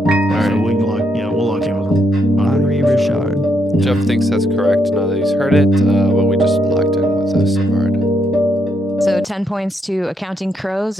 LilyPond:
\new Staff \with { instrumentName = "Felt piano" } { \time 6/8 \key g \minor \tempo 4. = 65 << { <bes'' bes''' ees''''>2. | r4. d''4 r8 | r2. | r4. ees''4 r8 |
r4. d''4 r8 | } \\ { <g, ees''>8 bes8 bes'8 ees''8 bes'8 ees''8 | g,8 bes8 a'4 a'8 d''8 | g,8 bes8 a'8 d''8 a'8 d''8 | g,8 bes8 bes'4 bes'8 ees''8 |
g,8 bes8 bes'4 bes'8 d''8 | } >> }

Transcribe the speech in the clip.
All so right. we can lock. Yeah, we'll lock in with Henri Richard. Jeff thinks that's correct now that he's heard it, uh, but we just locked in with a Savard. So 10 points to Accounting Crows.